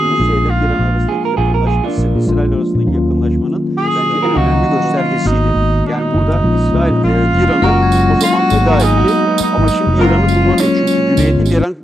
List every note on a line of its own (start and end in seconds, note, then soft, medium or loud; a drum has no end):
0.00 0.21 D#3 medium
0.00 0.19 A#3 medium
0.00 0.21 B3 medium
0.00 0.21 C#4 medium
0.00 0.21 F#4 medium
0.00 0.51 G#4 loud
0.18 0.71 A#1 medium
0.18 1.14 F3 medium
0.18 1.15 G#3 medium
0.18 1.15 A#3 medium
0.18 1.15 D4 medium
0.18 1.16 F4 medium
0.50 1.09 F4 medium
0.79 1.04 A#1 medium
1.08 1.25 F4 soft
1.08 1.24 G#4 soft
1.25 1.37 A#4 medium
1.37 1.79 A#1 medium
1.37 1.54 F4 medium
1.37 1.54 G#4 medium
1.54 1.66 A#4 medium
1.67 1.82 F4 soft
1.67 1.83 G#4 medium
1.84 2.25 D4 soft
1.84 2.24 F4 medium
1.84 1.97 A#4 soft
1.84 1.97 D5 medium
1.98 2.12 A#1 medium
1.98 2.14 A#4 medium
2.15 2.26 A#2 medium
2.15 2.28 F4 soft
2.15 2.43 G#4 medium
2.26 2.53 A#1 medium
2.26 2.76 F3 medium
2.26 2.76 G#3 medium
2.26 2.77 A#3 medium
2.26 2.77 D4 medium
2.26 2.77 F4 loud
2.75 2.85 A#2 medium
2.85 3.38 D#2 medium
2.85 3.62 D#3 medium
2.85 3.63 F#3 medium
2.85 3.63 A#3 medium
2.85 3.63 C#4 medium
2.85 2.95 D#4 medium
2.94 3.67 F4 medium
3.77 4.39 G#4 loud
4.22 4.34 F#4 medium
4.22 4.34 A#4 medium
4.34 4.61 C#2 medium
4.34 4.91 D#3 medium
4.34 4.42 F3 soft
4.34 4.91 A#3 medium
4.34 4.92 C#4 medium
4.34 4.51 D#4 medium
4.34 4.51 F#4 medium
4.34 4.98 F#4 loud
4.34 4.92 F5 medium
4.41 4.94 F#3 medium
4.52 5.20 D#4 medium
4.97 5.28 F4 medium
5.24 5.50 G#1 loud
5.24 6.00 D#3 medium
5.24 6.01 G#3 medium
5.24 6.01 A#3 medium
5.24 6.01 B3 medium
5.24 5.85 D#4 medium
5.24 6.01 F#4 medium
5.55 5.80 G#1 medium
5.86 6.99 D#4 medium
6.14 6.39 F#1 medium
6.42 6.69 A#1 medium
6.42 6.67 F3 medium
6.42 6.67 G#3 medium
6.42 6.68 A#3 medium
6.42 6.68 C#4 medium
6.42 6.68 F4 medium
6.71 6.88 C#2 medium
6.71 7.28 F3 medium
6.71 7.28 G#3 medium
6.71 7.29 A#3 medium
6.71 6.80 C4 medium
6.71 7.29 F4 medium
6.80 7.32 C#4 medium
6.91 7.01 A#2 medium
7.03 7.29 A#1 medium
7.03 7.65 F4 medium
7.33 7.47 F1 medium
7.60 8.13 F#1 loud
7.60 7.81 F#3 medium
7.60 7.80 F#3 medium
7.60 7.81 G#3 medium
7.60 7.82 A#3 medium
7.60 7.82 C#4 medium
7.60 7.80 F4 medium
7.60 7.82 F4 medium
7.60 8.22 F#4 loud
7.60 7.80 A#4 medium
7.60 8.76 F6 medium
7.82 8.95 G#6 medium
7.90 8.01 F#3 medium
7.90 8.02 G#3 medium
7.90 8.02 A#3 medium
7.90 8.02 C#4 medium
7.90 8.03 F4 medium
7.90 tambourine soft
8.00 9.10 A#6 medium
8.07 8.48 F#3 medium
8.07 8.49 G#3 medium
8.07 8.49 A#3 medium
8.07 8.51 C#4 medium
8.07 8.51 F4 medium
8.21 8.84 F#4 loud
8.21 tambourine medium
8.49 9.02 G#1 medium
8.49 9.45 F#3 medium
8.49 9.46 G#3 medium
8.49 9.46 A#3 medium
8.49 9.46 B3 medium
8.49 9.47 D#4 medium
8.49 tambourine medium
8.67 8.80 F#4 medium
8.67 8.79 A#4 medium
8.80 9.40 D#4 loud
8.80 8.97 F4 medium
8.80 8.96 G#4 medium
8.80 tambourine medium
8.97 9.26 D#4 medium
8.97 9.25 F#4 medium
9.08 tambourine soft
9.27 9.95 B3 medium
9.27 9.95 D#4 medium
9.38 10.02 D#4 medium
9.38 muted fingered electric bass stroke soft
9.38 tambourine medium
9.57 9.68 G#1 medium
9.68 tambourine soft
9.87 9.99 F1 medium
9.97 10.50 F#1 loud
9.97 10.18 F#3 medium
9.97 10.17 F#3 medium
9.97 10.18 G#3 medium
9.97 10.18 A#3 medium
9.97 10.19 C#4 medium
9.97 10.17 F4 medium
9.97 10.19 F4 medium
9.97 10.62 F4 loud
9.97 10.17 A#4 medium
10.26 10.38 F#3 medium
10.26 10.38 G#3 medium
10.26 10.38 A#3 medium
10.26 10.39 C#4 medium
10.26 10.39 F4 medium
10.26 tambourine soft
10.44 11.16 F#3 medium
10.44 11.15 G#3 medium
10.44 11.17 A#3 medium
10.44 11.16 C#4 medium
10.44 11.17 F4 medium
10.58 11.51 C#4 medium
10.58 tambourine medium
10.87 tambourine soft
11.16 11.36 C#2 loud
11.16 11.64 D#3 medium
11.16 11.64 G#3 medium
11.16 11.64 B3 medium
11.16 11.64 C#4 medium
11.16 11.25 E4 medium
11.16 tambourine medium
11.25 11.64 F4 medium
11.35 11.60 G#1 medium
11.46 tambourine soft